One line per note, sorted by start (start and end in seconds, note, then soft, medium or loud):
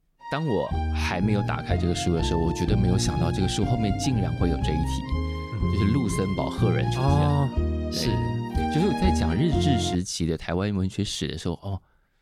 0.23 0.68 A#5 medium
0.71 1.03 D#2 medium
0.71 1.19 D#3 medium
0.71 1.20 A#3 soft
0.71 1.21 D#4 soft
0.71 1.22 G4 soft
0.71 0.97 G5 medium
0.98 1.04 G#5 medium
1.04 1.11 A#5 medium
1.10 1.47 G#5 medium
1.20 1.52 A#1 medium
1.20 1.69 D#3 soft
1.20 1.70 A#3 soft
1.20 1.70 D#4 soft
1.20 1.71 G4 soft
1.48 1.70 G5 medium
1.69 2.01 F2 medium
1.69 2.19 F2 medium
1.69 2.19 C3 soft
1.69 2.17 D#3 medium
1.69 2.18 A3 medium
1.69 2.18 D#4 medium
1.69 2.19 F4 soft
1.69 1.77 F5 medium
1.77 1.85 D#5 medium
1.85 2.19 F5 medium
2.18 2.50 C2 medium
2.18 2.44 D#3 soft
2.18 2.43 A3 soft
2.18 2.43 D#4 medium
2.18 2.43 F4 soft
2.18 2.67 A5 medium
2.44 2.67 D#3 soft
2.44 2.67 A3 soft
2.44 2.67 D#4 soft
2.44 2.66 F4 soft
2.67 2.99 A#1 medium
2.67 3.15 A#2 medium
2.67 3.13 F3 medium
2.67 3.14 A#3 medium
2.67 3.14 D4 medium
2.67 3.15 F4 medium
2.67 2.93 G5 medium
2.93 3.41 G#5 medium
3.14 3.46 B1 medium
3.14 3.63 F3 soft
3.14 3.63 A#3 soft
3.14 3.63 D4 soft
3.14 3.64 F4 medium
3.41 3.64 G5 medium
3.63 3.80 C2 medium
3.63 4.12 C3 medium
3.63 4.11 D#3 medium
3.63 4.13 C4 medium
3.63 4.13 D4 medium
3.63 4.13 G4 medium
3.63 4.06 F5 medium
3.89 4.10 G1 medium
4.06 4.13 G#5 medium
4.12 4.36 A#1 medium
4.12 4.39 D#3 soft
4.12 4.39 C4 soft
4.12 4.39 D4 soft
4.12 4.38 G4 soft
4.12 4.62 G5 medium
4.39 4.60 C2 medium
4.39 4.62 C4 soft
4.39 4.63 D4 soft
4.39 4.63 G4 soft
4.61 4.94 C2 medium
4.61 5.12 C3 soft
4.61 5.10 D#3 soft
4.61 5.11 G#3 medium
4.61 5.12 C4 soft
4.61 5.12 G#4 medium
4.61 4.87 G#5 medium
4.87 5.09 A#5 medium
5.11 5.43 D#2 medium
5.11 5.61 D#3 soft
5.11 5.61 G#3 soft
5.11 5.61 C4 soft
5.11 5.62 G#4 soft
5.11 5.57 C6 medium
5.59 5.92 F2 medium
5.59 6.10 F2 medium
5.59 6.10 C3 medium
5.59 6.09 F3 medium
5.59 6.09 G#3 medium
5.59 6.09 C4 medium
5.59 6.09 G4 medium
5.59 6.05 C6 loud
6.09 6.41 C2 medium
6.09 6.35 F3 soft
6.09 6.35 G#3 medium
6.09 6.35 C4 soft
6.09 6.34 G4 soft
6.09 6.54 C6 medium
6.35 6.59 F3 soft
6.35 6.59 G#3 soft
6.35 6.59 C4 soft
6.35 6.58 G4 soft
6.58 6.90 A#1 medium
6.58 7.08 A#2 medium
6.58 7.07 F3 medium
6.58 7.08 A#3 medium
6.58 7.08 D4 medium
6.58 7.08 F4 medium
6.58 6.84 G5 medium
6.83 7.29 G#5 loud
7.07 7.39 F2 medium
7.07 7.55 F3 soft
7.07 7.55 A#3 medium
7.07 7.56 D4 soft
7.07 7.56 F4 medium
7.32 7.56 A#5 medium
7.55 7.88 D#2 medium
7.55 8.10 D#3 medium
7.55 8.04 G3 medium
7.55 8.05 A#3 medium
7.55 8.06 D#4 medium
7.55 8.05 F4 medium
7.55 8.31 D#5 medium
8.04 8.37 A#1 medium
8.04 8.55 G3 soft
8.04 8.55 A#3 soft
8.04 8.55 D#4 soft
8.04 8.55 F4 soft
8.04 8.50 A#5 medium
8.54 8.87 D#2 medium
8.54 9.03 D#3 medium
8.54 9.52 G3 medium
8.54 9.04 A#3 medium
8.54 9.53 A#3 medium
8.54 9.95 D#4 medium
8.54 9.04 D#4 medium
8.54 9.05 G4 medium
8.54 8.79 G5 loud
8.81 9.30 G#5 loud
9.03 9.35 D#2 medium
9.03 9.30 D#3 medium
9.03 9.31 A#3 medium
9.03 9.31 D#4 medium
9.03 9.30 G4 medium
9.29 9.54 A#3 soft
9.29 9.53 D#4 soft
9.29 9.53 G4 medium
9.29 9.40 G5 medium
9.52 9.83 F2 medium
9.52 9.95 F2 medium
9.52 9.95 C3 medium
9.52 9.95 D#3 medium
9.52 9.95 A3 medium
9.52 9.95 D#4 medium
9.52 9.95 F4 medium
9.52 9.95 F5 medium